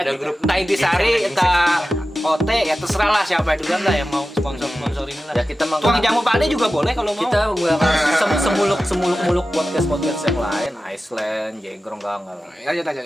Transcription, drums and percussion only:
0.44 kick loud
0.68 open hi-hat medium
0.81 high conga soft
0.93 kick loud
1.17 open hi-hat medium
1.42 kick loud
1.67 open hi-hat loud
1.91 kick loud
2.16 open hi-hat medium
2.40 kick loud
2.65 open hi-hat loud
2.78 high conga medium
2.89 kick loud
3.14 open hi-hat medium
3.39 kick loud
3.63 open hi-hat loud
3.88 kick loud
4.12 open hi-hat medium
4.37 kick loud
4.62 open hi-hat loud
4.76 high conga medium
4.86 kick loud
5.11 open hi-hat medium
5.35 kick loud
5.60 open hi-hat loud
5.85 kick loud
6.09 open hi-hat medium
6.34 kick loud
6.58 open hi-hat loud
6.72 high conga medium
6.83 kick loud
7.08 open hi-hat medium
7.32 kick loud
7.57 open hi-hat loud
7.70 high conga medium
7.81 kick loud
8.06 open hi-hat medium
8.31 kick loud
8.55 open hi-hat loud
8.68 high conga medium
8.80 kick loud
9.04 open hi-hat medium
9.29 kick loud
9.53 open hi-hat loud
9.78 kick loud
9.91 low conga medium
10.03 open hi-hat medium
10.27 kick loud
10.52 open hi-hat loud

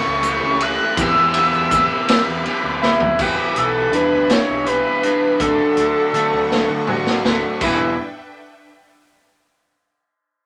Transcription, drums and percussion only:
0.23 ride medium
0.23 shaker loud
0.60 ride medium
0.60 shaker soft
0.97 kick medium
0.97 ride medium
0.97 shaker medium
1.34 ride medium
1.34 shaker soft
1.54 shaker soft
1.71 kick medium
1.71 ride medium
1.71 shaker loud
2.08 snare loud
2.08 ride loud
2.45 ride medium
2.83 snare medium
3.00 floor tom medium
3.19 kick medium
3.19 crash medium
3.56 closed hi-hat medium
3.93 closed hi-hat medium
4.29 snare loud
4.29 closed hi-hat medium
4.66 closed hi-hat medium
5.03 closed hi-hat medium
5.40 kick medium
5.40 closed hi-hat medium
5.77 closed hi-hat medium
6.14 closed hi-hat medium
6.51 snare medium
6.87 mid tom medium
7.06 snare medium
7.25 snare medium
7.61 kick medium
7.61 crash medium

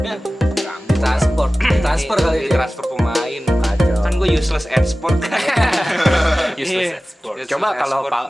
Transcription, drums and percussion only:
0.26 closed hi-hat medium
0.41 kick medium
0.41 cross-stick medium
0.57 snare loud
0.57 closed hi-hat medium
0.89 kick medium
0.89 closed hi-hat medium
1.06 snare medium
1.22 kick loud
1.22 closed hi-hat medium
1.38 closed hi-hat medium
1.54 closed hi-hat medium
1.70 kick loud
1.86 closed hi-hat medium
2.03 closed hi-hat soft
2.19 kick loud
2.19 snare loud
2.19 closed hi-hat medium
2.51 kick medium
2.51 closed hi-hat medium
2.83 closed hi-hat medium
2.99 kick medium
2.99 cross-stick medium
3.15 snare loud
3.15 closed hi-hat medium
3.48 closed hi-hat medium
3.64 snare medium
3.80 kick loud
3.80 closed hi-hat medium
3.96 closed hi-hat medium
4.12 closed hi-hat medium
4.28 kick loud
4.44 closed hi-hat medium
4.61 closed hi-hat soft
4.77 kick loud
4.77 closed hi-hat medium
5.09 kick medium
5.09 closed hi-hat medium
5.25 closed hi-hat medium
5.41 closed hi-hat medium
5.57 kick medium
5.57 cross-stick medium
5.73 snare loud
5.73 closed hi-hat medium
5.89 closed hi-hat medium
6.06 kick loud
6.06 crash medium

